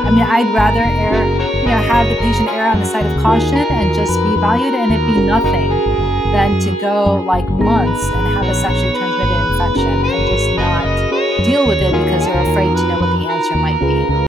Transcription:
Already playing: fm electric piano B3 D#4 G#4 A#4
0.04 fretless electric bass A#1, harmonica B4
0.31 harmonica A#4
0.58 fretless electric bass G#1
0.85 fretless electric bass F1
1.10 fretless electric bass F#1, fm electric piano C#4 F#4 G#4 A#4, harmonica D#4 F#4 A#4
1.39 harmonica F#4 A#4 C#5
1.54 fretless electric bass F#1
1.66 fretless electric bass G#1, harmonica G#4 B4 D#5
1.93 fretless electric bass F#1, harmonica C#5
2.20 fretless electric bass F#1, harmonica A#4
2.47 harmonica C#4 F4 G#4
2.74 fretless electric bass F#2, harmonica F#4
3.01 fretless electric bass D#2
3.16 fretless electric bass C#2
3.27 fretless electric bass D#2, fm electric piano D#4 F4 F#4 A#4, harmonica G#4
3.55 harmonica A#4
3.70 fretless electric bass C#2
3.82 fretless electric bass D#2
4.09 fretless electric bass F2, harmonica B4
4.36 fretless electric bass F2, harmonica B4
4.64 harmonica A#4
4.90 fretless electric bass D#2
5.16 fretless electric bass F#1, fm electric piano C#4 F#4 G#4 A#4
5.44 fretless electric bass F#1, harmonica D#4 F#4 A#4
5.72 harmonica G#4
5.86 fretless electric bass G#1
5.98 fretless electric bass F#1
6.25 fretless electric bass F#1
6.52 fretless electric bass F#2
7.06 fretless electric bass F#2
7.33 fretless electric bass F#1
7.48 fretless electric bass F#1
7.59 fretless electric bass G#1, fm electric piano B3 D#4 G#4 A#5, harmonica A#4
7.88 harmonica B4
8.02 fretless electric bass F#1
8.14 fretless electric bass G#1
8.41 fretless electric bass A#1, harmonica F#4 A#4 C#5
8.68 fretless electric bass A#1, harmonica C#5
8.96 harmonica B4
9.23 fretless electric bass G#1
9.49 fretless electric bass F1
9.75 fretless electric bass F#1, fm electric piano C#4 F#4 G#4 A#4, harmonica A#4
10.04 harmonica C#5
10.19 fretless electric bass F#1
10.31 fretless electric bass G#1
10.58 fretless electric bass F#1, harmonica G#4 B4 D#5
10.79 harmonica F5
10.84 fretless electric bass F#1, harmonica D#5
11.11 fm electric piano C#4 F#4 G#4 C#5, harmonica C#5
11.39 fretless electric bass F#2
11.65 fretless electric bass D#2
11.80 fretless electric bass C#2
11.91 fretless electric bass D#2, harmonica C#4 F4 G#4, fm electric piano D#4 F4 F#4 A#4
12.20 harmonica A#4
12.34 fretless electric bass C#2
12.46 fretless electric bass D#2
12.73 fretless electric bass F2, harmonica B4
13.00 fretless electric bass F2, harmonica B4
13.29 harmonica A#4
13.55 fretless electric bass D#2
13.81 fretless electric bass C#2, fm electric piano C#4 F4 G#4 B4
14.09 fretless electric bass C#2, harmonica A#4

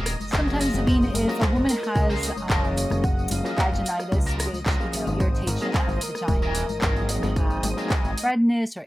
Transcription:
Already playing: analog synth bass D#1, clean electric guitar C4 F#4 G#4 A#4, analog synth pad D#5 D#6
0.06 cross-stick, open hi-hat, tambourine, maracas
0.20 analog synth bass F#1, tambourine, high conga, maracas
0.32 analog synth bass F#1, clean electric guitar C4 F#4 G#4 A#4, kick, clap, tambourine, maracas
0.46 tine electric piano F#3 A#3 C#4 G#4 F5, tambourine, high bongo, maracas
0.59 clean electric guitar C#4 F4 F#4 A#4, open hi-hat, tambourine, maracas
0.74 analog synth bass F#1, tambourine, high conga, low conga, maracas
0.87 soft synth lead C5, kick, tambourine, maracas
1.01 muted clean electric guitar stroke, tambourine, maracas
1.14 analog synth bass F#1, soft synth lead A#4, open hi-hat, tambourine, high bongo, high conga, maracas
1.27 tine electric piano F#3 A#3 C#4 F4 G#4, clean electric guitar C#4 F4 F#4 A#4, tambourine, maracas
1.41 soft synth lead C5, kick, clap, tambourine, maracas
1.55 analog synth bass F#1, tambourine, high conga, maracas
1.69 soft synth lead A#4, open hi-hat, tambourine, maracas
1.81 cross-stick, tambourine, high bongo, maracas
1.94 analog synth bass C#2, soft synth lead A#4, kick, tambourine, high conga, maracas
2.09 clean electric guitar C#4 F4 F#4 C5, tambourine, maracas
2.22 open hi-hat, tambourine, maracas
2.36 analog synth bass F#1, soft synth lead C#5, tambourine, high bongo, high conga, maracas
2.49 analog synth bass F#1, clean electric guitar C#4 F4 F#4 A#4, kick, clap, tambourine, maracas
2.62 tine electric piano F#3 A#3 C#4 G#4 F5, tambourine, maracas
2.77 soft synth lead C#5, open hi-hat, tambourine, maracas
2.90 analog synth bass F#1, cross-stick, tambourine, high bongo, high conga, low conga, maracas
3.03 soft synth lead F#5, muted clean electric guitar stroke, kick, tambourine, maracas
3.17 muted clean electric guitar stroke, tambourine, maracas
3.30 analog synth bass F#1, soft synth lead F5, open hi-hat, tambourine, high bongo, high conga, maracas
3.44 tine electric piano F#3 A#3 C#4 F4 G#4, clean electric guitar C#4 F4 F#4 A#4, tambourine, maracas
3.58 kick, clap, tambourine, maracas
3.72 analog synth bass F#1, tambourine, high conga, maracas
3.85 open hi-hat, tambourine, maracas
3.98 cross-stick, tambourine, high bongo, maracas
4.12 analog synth bass C#2, kick, tambourine, high conga, maracas
4.25 clean electric guitar C#4 F4 F#4 A#4, tambourine, maracas
4.39 cross-stick, open hi-hat, tambourine, maracas
4.53 analog synth bass C#2, tambourine, high conga, maracas
4.65 analog synth bass C#2, clean electric guitar C#4 F4 F#4 A#4, kick, clap, tambourine, maracas
4.79 tine electric piano F#3 A#3 C#4 G#4 F5, tambourine, high bongo, maracas
4.92 analog synth bass G#1, open hi-hat, tambourine, maracas
5.07 analog synth bass G#1, tambourine, high bongo, high conga, low conga, maracas
5.19 soft synth lead C5, analog synth pad D#5 D#6, muted clean electric guitar stroke, kick, tambourine, maracas
5.34 muted clean electric guitar stroke, tambourine, maracas
5.46 analog synth bass G#1, soft synth lead A#4, open hi-hat, tambourine, high bongo, high conga, maracas
5.60 tine electric piano F#3 A#3 C4 D#4 G#4, clean electric guitar C4 F#4 G#4 A#4, tambourine, maracas
5.74 soft synth lead C5, kick, clap, tambourine, maracas
5.88 analog synth bass G#1, tambourine, high conga, maracas
6.01 soft synth lead A#4, open hi-hat, tambourine, maracas
6.15 cross-stick, tambourine, high bongo, maracas
6.28 analog synth bass D#1, soft synth lead A#4, kick, tambourine, high conga, maracas
6.42 clean electric guitar C4 F#4 G#4 A#4, tambourine, maracas
6.55 open hi-hat, tambourine, maracas
6.69 analog synth bass G#1, tambourine, high bongo, high conga, maracas
6.82 analog synth bass G#1, clean electric guitar C4 F#4 G#4 A#4, kick, clap, tambourine, maracas
6.95 tine electric piano F#3 A#3 C4 D#4 G#4, tambourine, maracas
7.09 soft synth lead D#5, open hi-hat, tambourine, maracas
7.23 analog synth bass G#1, cross-stick, tambourine, high bongo, high conga, low conga, maracas
7.36 soft synth lead C5, muted clean electric guitar stroke, kick, tambourine, maracas
7.50 muted clean electric guitar stroke, tambourine, maracas
7.63 analog synth bass G#1, open hi-hat, tambourine, high bongo, high conga, maracas
7.76 tine electric piano F#3 A#3 C4 D#4 G#4, clean electric guitar C4 F#4 G#4 A#4, tambourine, maracas
7.90 kick, clap, tambourine, maracas
8.04 analog synth bass G#1, tambourine, high conga, maracas
8.18 open hi-hat, tambourine, maracas

